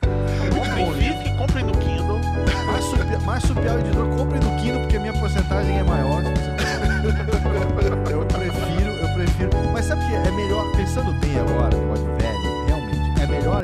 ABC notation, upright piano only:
X:1
M:4/4
L:1/16
Q:1/4=123
K:Glyd
V:1 name="Upright piano"
[DFGB]2 z [DFGc]2 z [DFGB]4- [DFGB] z2 [DFGA] [DE^GB]2- | [DE^GB]2 z [DEGB]2 z [DEGB]4- [DEGB] z2 [DEGc] [DEGB] z | [DFAB]2 z [DFAB]2 z [DFAB]4- [DFAB] z2 [DFAB] [DFAB] z | [DFAc]2 z [DFAc]2 z [DFAc]4- [DFAc] z2 [DFAc] [DFAc] z |
[DFGB]2 z [DFGB]2 z [DFGcd]4- [DFGcd] z2 [DFGB] [DE^GB]2- | [DE^GB]2 z [DEGB]2 z [DEGB]4- [DEGB] z2 [DEGB] [DEGc] z | [DFAB]2 z [DFAB]2 z [DFAB]4- [DFAB] z2 [DFAB] [DFAB] z |]
V:2 name="Upright piano" clef=bass
[G,,D,]6 z8 B,,2- | B,,4 z12 | D,6 z8 z2 | A,,6 z6 f2 b2 |
[G,,D,]6 z8 B,,2- | B,,4 z12 | D,6 z8 z2 |]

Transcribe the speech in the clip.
Muito comprem bom livro. e comprem no Kindle. Marsupial, Marsupial Editor, comprem no Kindle porque a minha porcentagem é maior se você comprar no Kindle. Eu prefiro, eu prefiro. Mas sabe o que é melhor, pensando bem agora, negócio de velho, realmente, é melhor